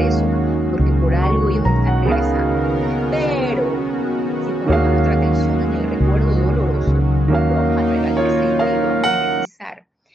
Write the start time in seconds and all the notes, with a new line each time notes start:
Already playing: D#2 D#3 F#3 G#3 A#3 C#4 F#4 G#4 C#5 F5
0.79 C#2
1.22 C#6
1.65 B1 A#5
1.87 F#5
2.05 C#3 B3 D#4 A#4
2.09 C#2 A#4 F5
4.66 D#2 D#3 F#3 G#3 A#3 C#4 F#4
4.72 G#4 F5
6.00 C#2
6.87 C#2
7.28 D#2 D#3 A#3 C#4 D#4
7.33 F#4 F5
8.17 F4 C#5
8.59 A#4 F5
9.04 A#4 F#5